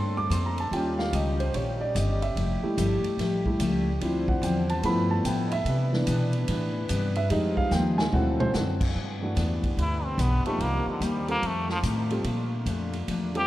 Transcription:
Already playing: G2 D3 A3 A#3 C4 D4 A4 C5 C6
0.17 D6
0.30 F2 A#3 D4 A4 C5 C6, hi-hat pedal, ride
0.46 A#5
0.58 A5, ride
0.71 D#2 D#3 G3 C#4 D#4 F4 G4 G5, ride
0.99 F5, snare
1.13 C#2 D#3 G3 C#4 F4 D#5, hi-hat pedal, ride
1.40 C5, ride
1.53 A#1 D#3 G3 C#4 F4 C#5, ride
1.81 D5
1.94 G1 D#3 G3 C#4 F4 D#5, hi-hat pedal, ride
2.22 E5, ride
2.35 F1 F3 A3 E4 G4, ride
2.62 G3 A3 E4, muted upright bass stroke
2.77 G1 F3 A3 E4 G4, hi-hat pedal, ride
3.04 muted upright bass stroke, ride
3.17 A1 F3 A3 E4, snare, ride
3.22 G4
3.46 G3 A3 E4, kick
3.59 C#2 F3 A3 E4 G4, hi-hat pedal, ride
4.00 D2 D3 F3 C4 D4 E4 F4 C5, ride
4.05 E4
4.28 F#5, kick
4.42 E2 D3 F3 C4 G5, hi-hat pedal, ride
4.46 E4
4.69 A5, ride
4.83 G2 F3 A3 B3 E4 A4 B5, ride
5.11 A5
5.25 G2 A2 F3 B3 E4 G5, hi-hat pedal, ride
5.48 D#5, ride
5.52 E5
5.65 C3 E3 B3 D4 B4, ride
5.93 E3 B3 D4, snare
6.06 B2 C3 E3 B3 D4, hi-hat pedal, ride
6.33 ride
6.47 A2 C3 E3 B3 D4, ride
6.88 G2 C3 E3 B3 D4, hi-hat pedal, ride
7.15 E5, ride
7.30 F2 F3 G3 G#3 C4 D#4 F4 G#4 D#5, ride
7.57 F5, kick
7.71 D#2 F3 C4 D#4 G#4 G5, snare, hi-hat pedal
7.98 G#5, snare
8.12 D2 D3 F#3 C4 D4 E4 F#4 A4 F#5, mid tom
8.16 A4
8.40 C5, mid tom
8.54 F#2 D3 C4 F#4 A4, snare, hi-hat pedal
8.81 kick, crash
8.94 G2 E3 G3 B3 D4
9.22 E3 A3 D4 F#4
9.35 E2 G2 E3 B3 D4, snare, hi-hat pedal, ride
9.64 kick, ride
9.77 D2 G2 E3 B3, ride
9.81 D4 E4
10.04 C4
10.18 B1 G2 E3 B3 D4, hi-hat pedal, ride
10.46 F3 A3 A#3 D#4 G4, ride
10.59 C2 C3 D#3 G3 A#3 C4, ride
10.63 D#4
10.86 D3, muted upright bass stroke
11.00 D#2 C3 G3 A#3 D#4, hi-hat pedal, ride
11.05 G3
11.28 G3 A#3 C4 F4 A4, ride
11.42 F2 D#3 A3 C4 F4, ride
11.46 A3
11.69 F3, snare
11.83 F2 A2 D#3 A3 C4, hi-hat pedal, ride
12.10 G3 C4 F4 A4, ride
12.24 A#2 D3 F3 A3 A#3 D4, ride
12.66 F2 A#2 F3 A3 D4, hi-hat pedal, ride
12.93 ride
13.07 E2 A#2 F3 A3 D4, ride
13.35 G3 C4 F4 G4 A4, ride

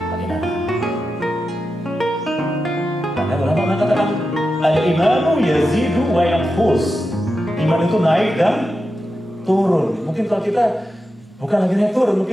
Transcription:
Already playing: F2 A3 D#4 A4
0.30 D#4
0.41 F#2 F4
0.67 A2 F#4
0.81 A#2 F3 G#3 C#4 G#4
1.20 F3 A#4
1.48 G#4
1.86 C#4
2.00 A#4
2.26 D#4
2.38 D3 F3 C4
2.65 F4
2.77 F3
3.04 G#4
3.16 G2 G3 B3 F4 B4
3.54 A2 F4
3.81 B2
3.94 C3 D#3 A#3 D#4 G#4
4.21 D#4
4.33 D#3 A#4
4.60 D#4
4.73 F#2 G#4
5.03 F#4
5.13 D#3
5.43 F4
5.54 F2 F3 A#3 D#4
5.82 D#4
5.95 F3
6.25 D#4
6.39 C3 D#4
6.69 D#4
6.83 F#2
7.12 G#2
7.27 A#2
7.37 F3
7.47 G#3
7.57 C#4
7.68 A#4

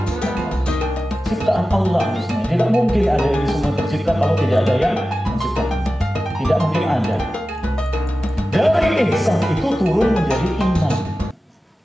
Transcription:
Already playing: F3 F4 F5
0.07 D2 D3 F3 B3, cowbell, high conga, high timbale, low agogo, maracas
0.22 G3 G4 G5, cowbell, high conga, maracas
0.37 D2 F3 F4 F5, high conga, low timbale, low agogo, claves, maracas
0.51 C2, cowbell, low agogo, maracas
0.66 D#3 D#4 D#5, cowbell, low conga, low timbale, maracas
0.81 D#3 A#3 D4 G5, cowbell, high conga, low agogo, claves
0.96 D#5, cowbell, high conga
1.11 C5, cowbell, high conga, low timbale, low agogo
1.26 G2 D#3 A#3 D4, cowbell, high conga, low agogo
1.40 cowbell, high conga, low conga, low agogo, claves
1.55 high conga, low conga, low agogo
1.70 G2, cowbell, high conga, low timbale
1.85 cowbell, high conga, low agogo
2.00 F3 B3 D4 G5, cowbell, low agogo, claves
2.15 F5, high conga
2.29 D5, cowbell, high conga, low timbale, low agogo, claves
2.44 B2, cowbell, high conga, low agogo
2.58 cowbell, high conga
2.74 high conga, low agogo, claves
2.88 C2, cowbell, high conga, low timbale, low agogo
3.03 cowbell
3.18 A#5, cowbell, high conga, low agogo, claves
3.33 D#3 A#3 D4 G#5, cowbell, high conga
3.48 G5, cowbell, high conga, low timbale, low agogo
3.63 G2, cowbell, high conga, low agogo
3.78 D#3 A#3 D4, cowbell, high conga, low conga, low agogo, claves
3.93 high conga, low conga, low agogo
4.07 G2, cowbell, high conga, low timbale
4.23 D#5, cowbell, low agogo
4.37 D5, cowbell, high conga, low agogo, claves
4.52 F3 B3 D4 D#5, high conga
4.67 F5, cowbell, high conga, low timbale, low agogo, claves
4.82 G2 F#5, cowbell, high conga, low agogo
4.96 G5, cowbell, high conga
5.11 G#5, high conga, low agogo, claves
5.25 C2 B5, cowbell, high conga, low timbale, low agogo
5.40 C6, cowbell
5.56 D#3 A#3 D4 A#5, cowbell, high conga, low agogo, claves
5.71 G5, cowbell, high conga
5.85 D5, cowbell, high conga, low timbale, low agogo
6.00 G2 F5, cowbell, high conga, low agogo
6.15 D#5, cowbell, high conga, low conga, low agogo, claves
6.26 G5
6.30 high conga, low conga, low agogo
6.35 A#5
6.44 G2 D6, cowbell, high conga, low timbale
6.60 C6, cowbell, low agogo
6.74 F3 B3 D4 B5, cowbell, high conga, low agogo, claves
6.90 high conga
7.04 cowbell, high conga, low timbale, low agogo, claves
7.19 D2 F3 B3 D4 G5, cowbell, high conga, low agogo
7.34 F5, cowbell, high conga
7.49 G#4, high conga, low agogo, claves
7.63 C2 B4, cowbell, high conga, low timbale, low agogo
7.78 D#5, cowbell
7.93 D3 D#3 A#3, cowbell, high conga, low agogo, claves
8.09 cowbell, high conga
8.23 cowbell, high conga, low timbale, low agogo
8.37 G2, cowbell, high conga, low agogo
8.53 cowbell, high conga, low conga, low agogo, claves
8.67 high conga, low conga, low agogo
8.82 G2 D#4 A#4 C5 D#5, cowbell, high conga, low timbale
8.97 F4 F5, cowbell, low agogo
9.12 G4 B4 D5 G5, cowbell, high conga, low agogo, claves
9.26 F3 B3 D4, high conga
9.42 B4 F5 G5 B5, cowbell, high conga, low timbale, low agogo, claves
9.56 D2, cowbell, high conga, low agogo
9.72 F3 B3 D4, cowbell, high conga
9.86 high conga, low agogo, claves
10.01 C2 G4 B4 D5 G5, cowbell, high conga, low timbale, low agogo
10.16 G#4 G#5, cowbell
10.30 D#3 A#3 D4 A#4 D#5 G5 A#5, cowbell, high conga, low agogo, claves, maracas
10.46 cowbell, high conga, maracas
10.60 C5 D#5 G5 C6, cowbell, high conga, low timbale, low agogo, maracas
10.75 G2, cowbell, high conga, low agogo, maracas
10.90 cowbell, high conga, low conga, low agogo, claves, maracas
11.05 high conga, low conga, low agogo
11.20 G2, cowbell, high conga, low timbale, maracas

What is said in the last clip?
Allah. Ciptaan Allah ini semuanya. Tidak mungkin ada ini semua tercipta kalau tidak ada yang menciptakannya. Tidak mungkin ada. Dari ihsan itu turun menjadi iman.